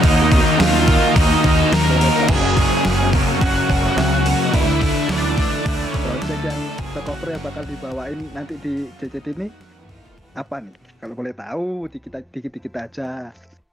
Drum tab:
CC |--------|x-------|--------|--------|
HH |oooooooo|-ooooooo|oooooooo|oooooooo|
SD |--o---o-|--o---o-|--o---o-|--o---o-|
BD |oo-ooo--|oo-ooo--|oo-ooo--|oo-ooo--|

CC |--------|
HH |oooooooo|
SD |--o---o-|
BD |oo-ooo--|